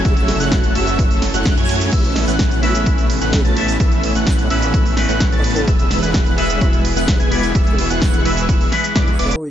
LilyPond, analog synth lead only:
\new Staff \with { instrumentName = "Analog synth lead" } { \time 4/4 \key a \major \tempo 4 = 128 e'''8. fis'''8. e'''4 r16 fis'''8 gis'''8. | e'''8. fis'''8. e'''4 r16 fis'''8 a'''8. | e'''8. fis'''8. e'''4 r16 fis'''8 a'''8. | e'''8. fis'''8. e'''4 r16 fis'''8 gis'''8. |
e'''8. fis'''8. e'''4 r8 d'''16 r16 d'''8 | }